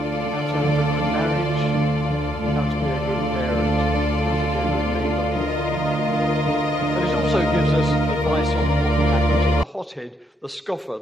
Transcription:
Already playing: double bass section D2, cello section D2 D3, violin section F4 A4 D5, glass harmonica A4 D5 F5
0.26 cello section D3
0.63 cello section D3
0.99 cello section D3
1.36 cello section D3
1.73 cello section D3
2.09 cello section D3
2.45 cello section D2 D3, double bass section D2, violin section F4 A4 D5, glass harmonica A4 D5 F5
2.82 cello section D3
3.19 cello section D3
3.55 cello section D3
3.92 cello section D3
4.29 cello section D3
4.66 cello section D3
5.02 cello section D3
5.38 cello section D3, violin section A#4 D#5, glass harmonica A#4 D#5
5.74 cello section D3
6.10 cello section D3
6.46 cello section D3
6.82 cello section D3
7.18 cello section D3
7.54 cello section D3
7.90 cello section D3
8.26 double bass section D2, cello section D2 D3, violin section F4 D5, glass harmonica D5 F5
8.61 cello section D3
8.98 cello section D3
9.34 cello section D3

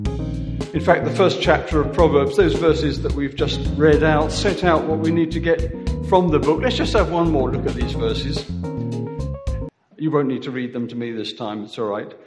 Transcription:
0.05 fingered electric bass A#1, reed electric piano D#3 C4 C#4 G#4, kick, crash
0.19 reed electric piano D#3 C4 C#4 D#4
0.34 closed hi-hat
0.47 fingered electric bass A#1
0.61 reed electric piano G#4, snare, closed hi-hat
0.75 fingered electric bass F2, reed electric piano C5
0.87 reed electric piano D#3 C4 C#4 G#4 A#4, closed hi-hat
1.02 fingered electric bass A#2, reed electric piano C5
1.15 reed electric piano C#5, closed hi-hat
1.33 reed electric piano F4
1.43 fingered electric bass C#2, reed electric piano G#4, closed hi-hat
1.60 reed electric piano C5
1.71 fingered electric bass G#1, kick, closed hi-hat
1.75 reed electric piano C#5
1.83 reed electric piano D#3 C4 C#4 G#4 D#5, muted fingered electric bass stroke
1.92 reed electric piano C#5
1.99 fingered electric bass F2, reed electric piano C5, kick, closed hi-hat
2.14 reed electric piano G#4
2.27 closed hi-hat
2.40 fingered electric bass G#1
2.54 reed electric piano D#3 C4 C#4 A#4, snare, closed hi-hat
2.68 fingered electric bass C#2
2.83 closed hi-hat
2.96 fingered electric bass A#1
3.10 kick, closed hi-hat
3.25 muted fingered electric bass stroke
3.38 fingered electric bass A#1, reed electric piano D#3 C4 C#4 F4, snare, closed hi-hat
3.52 reed electric piano D#3 C4 C#4 G#4
3.65 fingered electric bass F2, reed electric piano D#3 C4 C#4 D#4, kick, closed hi-hat
3.93 fingered electric bass G#1, reed electric piano F#3 B3 C#4 A#4 B4, kick, closed hi-hat
4.07 reed electric piano F#3 B3 C#4 A#4
4.19 reed electric piano C#5, snare, closed hi-hat
4.35 fingered electric bass G#1
4.48 snare, closed hi-hat
4.63 fingered electric bass D#2
4.75 reed electric piano F#3 B3 C#4 B4, closed hi-hat
4.90 fingered electric bass G#2
5.04 closed hi-hat
5.31 fingered electric bass B1, closed hi-hat
5.59 fingered electric bass F#1, kick, closed hi-hat
5.74 reed electric piano F#3 B3 C#4 A#4, muted fingered electric bass stroke
5.87 fingered electric bass D#2, reed electric piano B4, kick, closed hi-hat
6.15 reed electric piano C#5, closed hi-hat
6.28 fingered electric bass F#1
6.42 reed electric piano F#3 B3 C#4 A#4, snare, closed hi-hat
6.57 fingered electric bass B1
6.71 reed electric piano B4, closed hi-hat
6.84 fingered electric bass G#1
6.98 kick, closed hi-hat
7.11 muted fingered electric bass stroke
7.25 fingered electric bass G#1, reed electric piano F#3 B3 C#4 A#4, closed hi-hat
7.39 reed electric piano F#3 B3 C#4 A#4, high tom
7.53 fingered electric bass A1, reed electric piano F#3 B3 C#4 F4, mid tom
7.67 snare
7.81 fingered electric bass A#1, reed electric piano D#3 C4 C#4 G#4, kick, closed hi-hat
7.94 reed electric piano D#3 C4 C#4 A#4
8.09 closed hi-hat
8.22 fingered electric bass A#1
8.36 snare, closed hi-hat
8.49 fingered electric bass F2
8.63 reed electric piano D#3 C4 C#4 A#4, closed hi-hat
8.77 fingered electric bass A#2
8.92 reed electric piano G#4, closed hi-hat
9.07 reed electric piano A#4
9.19 fingered electric bass C#2, reed electric piano C5, closed hi-hat
9.34 reed electric piano C#5
9.47 fingered electric bass G#1, reed electric piano C5, kick, closed hi-hat
9.60 reed electric piano D#3 C4 C#4 A#4, muted fingered electric bass stroke

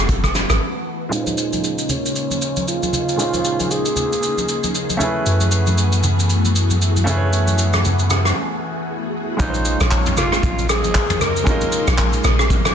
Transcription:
Already playing: string machine E3 A3 B3 F#4
0.09 log drum bass F#1, kick, hi-hat pedal, shaker
0.24 kick, cross-stick, high conga, shaker
0.35 snare, open hi-hat, shaker
0.50 log drum bass G#1, cross-stick, high conga, shaker
1.09 grand piano A#2 G#3 C#4, string machine C#3 A#3 D#4 G#4 C5, shaker
1.13 grand piano D#4 F4 B4, alto saxophone D#4
1.22 grand piano C5
1.27 high conga, shaker
1.38 shaker
1.53 high conga, shaker
1.64 shaker
1.78 shaker
1.89 alto saxophone C#4, low conga, shaker
2.06 shaker
2.16 shaker
2.31 high conga, shaker
2.42 shaker
2.56 high conga, shaker
2.68 alto saxophone F4, shaker
2.83 high conga, shaker
2.93 low conga, shaker
3.09 shaker
3.16 grand piano A#2 G#3 C#4, shaker
3.20 grand piano D#4 F4 C5
3.34 high conga, shaker
3.45 shaker
3.60 high conga, shaker
3.71 alto saxophone G#4, shaker
3.85 shaker
3.96 low conga, shaker
4.13 shaker
4.23 shaker
4.38 high conga, shaker
4.49 shaker
4.63 high conga, shaker
4.75 shaker
4.90 high conga, shaker
4.97 string machine E3 A3 B3 F#4, grand piano A3 C#4 E4, low conga, shaker
5.02 grand piano G#4 B4
5.26 sub bass F#2, shaker
5.40 high conga, shaker
5.51 shaker
5.67 high conga, shaker
5.78 shaker
5.92 shaker
6.03 low conga, shaker
6.19 shaker
6.30 shaker
6.45 high conga, shaker
6.55 shaker
6.70 high conga, shaker
6.82 shaker
6.96 high conga, shaker
7.04 grand piano A3 C#4 E4, low conga, shaker
7.09 grand piano G#4 B4
7.17 grand piano C#5
7.33 shaker
7.47 high conga, shaker
7.58 shaker
7.73 cross-stick, high conga, shaker
7.85 low conga, shaker
7.99 shaker
8.10 cross-stick, low conga, shaker
8.25 cross-stick, shaker
9.37 log drum bass A#1, string machine C#3 G#3 A#3 D#4 C5, grand piano G#3 C#4 D#4, alto saxophone D#4, kick, shaker
9.42 grand piano F4 B4
9.50 grand piano C5
9.54 high conga, shaker
9.65 shaker
9.80 log drum bass A#1, alto saxophone C#4, cross-stick, high conga, shaker
9.91 kick, clap, shaker
10.06 mid tom, shaker
10.17 log drum bass G#1, alto saxophone F4, cross-stick, low conga, shaker
10.32 cross-stick, shaker
10.43 log drum bass A#1, kick, shaker
10.58 high conga, shaker
10.69 alto saxophone G#4, cross-stick, shaker
10.84 log drum bass G#1, high conga, shaker
10.95 kick, clap, shaker
11.10 mid tom, high conga, shaker
11.20 log drum bass C#2, alto saxophone A#4, cross-stick, low conga, shaker
11.36 shaker
11.44 grand piano G#3 C#4 D#4, kick, shaker
11.49 grand piano F4 D#5
11.61 high conga, shaker
11.72 shaker
11.87 log drum bass A#1, cross-stick, high conga, shaker
11.98 kick, clap, shaker
12.13 shaker
12.24 log drum bass A#1, cross-stick, low conga, shaker
12.39 cross-stick, shaker
12.50 log drum bass G#1, kick, shaker
12.65 cross-stick, high conga, shaker

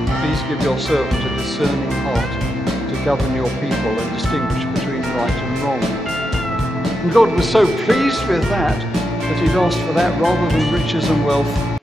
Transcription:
Already playing: clean electric guitar D5
0.06 picked electric bass C2, overdriven electric guitar C3, clean electric guitar E3, string machine E4 C5 A#5, kick, crash
0.11 clean electric guitar A#4
0.33 overdriven electric guitar C3, clean electric guitar E3, kick, closed hi-hat
0.58 picked electric bass C2, overdriven electric guitar G3 A#3, clean electric guitar A#3, snare, closed hi-hat
0.84 picked electric bass C2, overdriven electric guitar G3 E4, clean electric guitar G4, closed hi-hat
0.88 clean electric guitar C5
1.10 picked electric bass C2, overdriven electric guitar G3 A#3, clean electric guitar C4 D5, kick, closed hi-hat
1.35 clean electric guitar E3, overdriven electric guitar G3 E4, closed hi-hat
1.62 picked electric bass C2, overdriven electric guitar A#3 E4, clean electric guitar C4, snare, closed hi-hat
1.88 picked electric bass C2, overdriven electric guitar G3 A#3, clean electric guitar G4 C5, closed hi-hat
2.14 picked electric bass C2, overdriven electric guitar C3, clean electric guitar E3 C5, string machine A5, kick, closed hi-hat
2.41 overdriven electric guitar C3, clean electric guitar E3, kick, closed hi-hat
2.67 picked electric bass C2, overdriven electric guitar G3 A#3, clean electric guitar A#3, snare, closed hi-hat
2.93 picked electric bass C2, overdriven electric guitar G3 E4, clean electric guitar G4, closed hi-hat
3.19 picked electric bass C2, overdriven electric guitar G3 A#3, clean electric guitar C4, kick, closed hi-hat
3.45 clean electric guitar E3, overdriven electric guitar G3 E4, closed hi-hat
3.71 picked electric bass C2, overdriven electric guitar A#3 E4, clean electric guitar C4 C5, snare, closed hi-hat
3.98 picked electric bass E2, overdriven electric guitar G3 A#3, clean electric guitar G4, closed hi-hat
4.23 picked electric bass F1, overdriven electric guitar F2, clean electric guitar E3 A4, string machine E4 E5, kick, closed hi-hat
4.50 overdriven electric guitar C3, clean electric guitar E3, kick, closed hi-hat
4.76 picked electric bass F1, clean electric guitar E3, overdriven electric guitar E3 A3, snare, closed hi-hat
5.02 picked electric bass F1, overdriven electric guitar E3 C4, clean electric guitar C4 A#4, closed hi-hat
5.17 snare
5.28 picked electric bass F1, overdriven electric guitar E3 A3, clean electric guitar A3 C5, kick, closed hi-hat
5.54 clean electric guitar E3, overdriven electric guitar E3 C4, closed hi-hat
5.79 picked electric bass F1, clean electric guitar A3, overdriven electric guitar A3 C4, snare, closed hi-hat
6.05 picked electric bass F1, overdriven electric guitar E3 A3, clean electric guitar C4 F5, closed hi-hat
6.31 picked electric bass F1, overdriven electric guitar F2, clean electric guitar E3 F5, kick, closed hi-hat
6.45 clean electric guitar E5
6.57 overdriven electric guitar C3, clean electric guitar E3, kick, closed hi-hat
6.84 picked electric bass F1, clean electric guitar E3, overdriven electric guitar E3 A3, snare, closed hi-hat
7.10 picked electric bass F1, overdriven electric guitar E3 C4, clean electric guitar C4, closed hi-hat
7.37 picked electric bass F1, overdriven electric guitar E3 A3, clean electric guitar A3, kick, closed hi-hat
7.62 clean electric guitar E3, overdriven electric guitar E3 C4, closed hi-hat
7.89 picked electric bass F1, overdriven electric guitar A3 C4, clean electric guitar A3 E5, snare, closed hi-hat
8.15 picked electric bass C2, overdriven electric guitar E3 A3, clean electric guitar C4, closed hi-hat
8.42 picked electric bass A#1, overdriven electric guitar A#2, clean electric guitar A3 A#4, string machine D5 A5 A#5, kick, closed hi-hat
8.68 overdriven electric guitar A#2 F3, clean electric guitar A3, kick, closed hi-hat
8.93 picked electric bass A#1, overdriven electric guitar F3 D4, clean electric guitar A3, snare, closed hi-hat, tambourine
9.20 picked electric bass A#1, overdriven electric guitar A3 D4, clean electric guitar F4 C5, closed hi-hat
9.34 snare
9.46 picked electric bass A#1, overdriven electric guitar F3 D4, clean electric guitar D4 D5, kick, closed hi-hat
9.72 clean electric guitar A3, overdriven electric guitar A3 D4, closed hi-hat
9.97 picked electric bass A#1, overdriven electric guitar A3 F4, clean electric guitar D4, snare, closed hi-hat, tambourine
10.24 picked electric bass A#1, overdriven electric guitar F3 D4, clean electric guitar F4 C5, closed hi-hat
10.50 picked electric bass A#1, overdriven electric guitar A#2, clean electric guitar A3 D5, kick, closed hi-hat
10.76 overdriven electric guitar A#2 F3, clean electric guitar A3, kick, closed hi-hat
11.03 picked electric bass A#1, overdriven electric guitar F3 D4, clean electric guitar A3, snare, closed hi-hat, tambourine
11.28 picked electric bass A#1, overdriven electric guitar A3 D4, clean electric guitar F4, closed hi-hat
11.43 snare
11.54 picked electric bass A#1, overdriven electric guitar F3 D4, clean electric guitar D4 C5, kick, closed hi-hat

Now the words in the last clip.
please give your servant a discerning heart to govern your people and distinguish between right and wrong. And God was so pleased with that that he'd asked for that rather than riches and wealth,